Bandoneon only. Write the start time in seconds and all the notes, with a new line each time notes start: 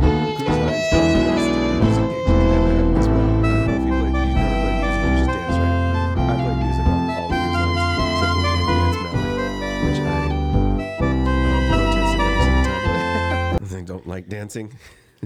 3.43 E5
3.67 D5
3.90 C5
4.14 D5
4.36 E5
4.82 D5
5.28 C5
7.08 E5
7.32 G5
7.54 F5
7.76 F5
7.98 E5
8.21 F5
8.44 D5
8.67 B4
8.92 A4
9.13 B4
9.37 C5
9.61 D5
10.79 E5
11.02 D5
11.26 C5
11.72 E5
12.19 D5
12.64 C5